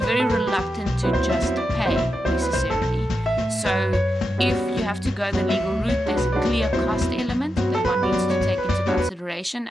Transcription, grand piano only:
0.03 0.18 B4 loud
0.20 0.31 A4 medium
0.31 0.46 B4 medium
0.47 1.05 G4 medium
1.03 1.40 F#3 medium
1.03 1.40 B3 medium
1.03 1.41 C4 medium
1.03 1.41 E4 medium
1.03 1.14 B4 medium
1.13 1.31 C5 loud
1.29 1.59 E5 loud
1.42 1.57 F#3 medium
1.42 1.58 B3 medium
1.42 1.58 C4 medium
1.42 1.58 E4 medium
1.57 1.87 D5 loud
1.86 1.97 F#3 medium
1.86 1.97 B3 medium
1.86 1.97 C4 medium
1.86 1.98 E4 medium
1.86 1.97 C5 medium
1.96 2.01 E5 loud
2.13 2.25 D5 medium
2.25 2.41 F#3 medium
2.25 2.41 B3 medium
2.25 2.42 C4 medium
2.25 2.42 E4 medium
2.25 2.41 C5 medium
2.42 2.53 B4 medium
2.53 2.71 C5 medium
2.70 3.28 A4 medium
3.26 3.62 E5 loud
3.65 3.91 B4 medium
3.93 5.29 C#5 medium
4.38 4.75 G3 medium
4.38 4.75 B3 medium
4.38 4.75 C#4 medium
4.38 4.76 F#4 medium
5.33 5.48 G3 medium
5.33 5.49 B3 medium
5.33 5.49 C#4 medium
5.33 5.49 F#4 medium
5.49 5.75 E5 medium
5.88 6.17 C#5 medium
6.06 6.16 G#3 medium
6.06 6.16 C#4 medium
6.06 6.17 D4 medium
6.06 6.17 F#4 medium
6.16 6.34 B4 medium
6.32 6.44 G#3 medium
6.32 6.44 C#4 medium
6.32 6.45 D4 medium
6.32 6.45 F#4 medium
6.32 6.62 D5 medium
6.60 6.71 C#5 medium
6.73 7.14 F#3 medium
6.73 7.15 B3 medium
6.73 7.15 C4 medium
6.73 7.15 E4 medium
6.73 6.99 C5 medium
7.56 7.72 F#3 medium
7.56 7.72 B3 medium
7.56 7.72 C4 soft
7.56 7.73 F#4 medium
7.75 7.79 A4 loud
7.85 8.00 B4 loud
8.01 8.38 G3 medium
8.01 8.39 B3 medium
8.01 8.39 C#4 medium
8.01 8.39 F#4 medium
8.01 8.31 D5 loud
8.30 8.59 C#5 loud
8.58 8.68 B4 medium
8.69 8.86 D5 medium
8.86 8.96 G3 medium
8.86 8.96 B3 medium
8.86 8.97 D4 medium
8.86 8.97 F#4 medium
8.86 8.98 C#5 loud
8.98 9.09 B4 loud

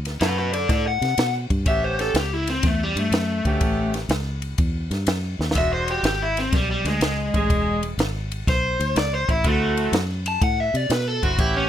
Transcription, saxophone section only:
1.65 2.27 B3 medium
1.65 2.27 C#4 medium
1.65 2.28 G4 medium
3.44 3.99 B3 medium
3.44 4.00 C#4 medium
3.44 4.00 G4 medium
5.55 6.17 G#3 medium
5.55 6.17 D4 medium
5.55 6.17 F#4 medium
7.33 7.88 G#3 medium
7.33 7.88 D4 medium
7.33 7.89 G#4 medium
9.43 10.05 C4 medium
9.43 10.05 E4 medium
9.43 10.06 F#4 medium
11.22 11.38 C4 medium
11.22 11.38 E4 medium
11.22 11.39 F#4 medium
11.38 11.68 B3 medium
11.38 11.68 C#4 medium
11.38 11.68 G4 loud

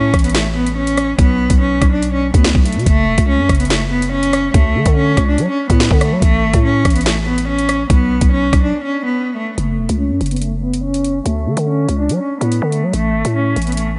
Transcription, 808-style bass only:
0.00 0.12 A2 loud
0.14 1.15 A1 loud
1.19 1.49 B1 loud
1.50 1.80 B1 loud
1.82 2.32 B1 loud
2.34 2.54 D2 loud
2.55 2.77 B1 loud
2.76 2.86 B2 loud
2.86 3.09 F#1 loud
3.07 3.17 E1 loud
3.18 3.40 C#2 loud
3.39 3.49 F#2 loud
3.49 4.50 F#1 loud
4.54 4.77 D2 loud
4.75 4.85 D3 loud
4.86 5.16 D3 loud
5.17 5.40 C#2 loud
5.38 5.48 F#3 loud
5.70 5.90 A2 loud
5.91 6.13 D3 loud
6.12 6.22 F#3 loud
6.22 6.45 A1 loud
6.43 6.53 G#1 loud
6.54 6.84 A2 loud
6.85 7.86 A1 loud
7.90 8.20 B1 loud
8.21 8.52 B1 loud
8.53 8.73 B1 loud
9.58 9.80 F#1 loud
9.79 9.89 E1 loud
9.89 10.12 C#2 loud
10.10 10.20 F#2 medium
10.21 11.22 F#1 loud
11.26 11.48 D2 loud
11.47 11.57 D3 loud
11.57 11.87 D3 medium
11.89 12.11 C#2 loud
12.10 12.20 F#3 loud
12.41 12.61 A2 loud
12.62 12.84 D3 loud
12.83 12.93 F#3 medium
12.93 13.16 A1 loud
13.14 13.24 G#1 loud
13.25 13.55 A2 medium
13.56 13.99 A1 loud

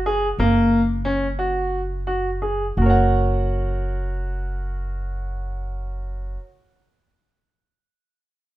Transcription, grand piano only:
0.06 0.26 G#4 medium
0.40 0.80 A#3 medium
1.05 1.25 C#4 medium
1.39 1.80 F#4 medium
2.07 2.28 F#4 medium
2.42 2.63 G#4 soft
2.78 6.36 F#4 soft
2.78 6.40 A#4 soft
2.86 6.44 C#5 soft
2.86 6.48 F#5 soft

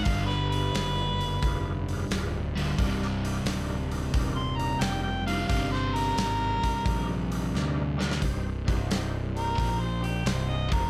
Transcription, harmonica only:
0.04 0.26 F5 loud
0.26 0.49 B4 loud
0.49 1.82 B4 loud
4.35 4.58 C6 loud
4.57 4.82 A#5 medium
4.81 5.02 G5 loud
5.02 5.25 G5 medium
5.26 5.47 F5 loud
5.48 5.71 F5 loud
5.72 5.96 C5 loud
5.95 7.27 A#4 loud
9.37 9.81 A#4 medium
9.80 10.06 C5 medium
10.05 10.29 G4 medium
10.28 10.51 C5 medium
10.49 10.71 D#5 medium
10.73 10.89 A#4 medium

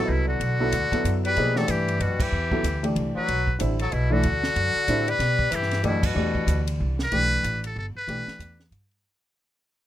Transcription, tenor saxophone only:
0.05 0.07 B2 soft
0.05 0.26 B2 medium
0.27 1.19 D3 medium
1.25 1.58 G3 medium
1.57 1.70 F#3 medium
1.68 2.02 E3 medium
2.00 2.22 B2 medium
2.21 2.84 E3 medium
3.15 3.57 F#3 medium
3.81 3.93 F#3 medium
3.92 4.14 B2 medium
4.12 5.10 D3 medium
5.08 5.53 G3 medium
5.51 5.83 E3 medium
5.83 6.04 B2 medium
6.04 6.68 B2 medium

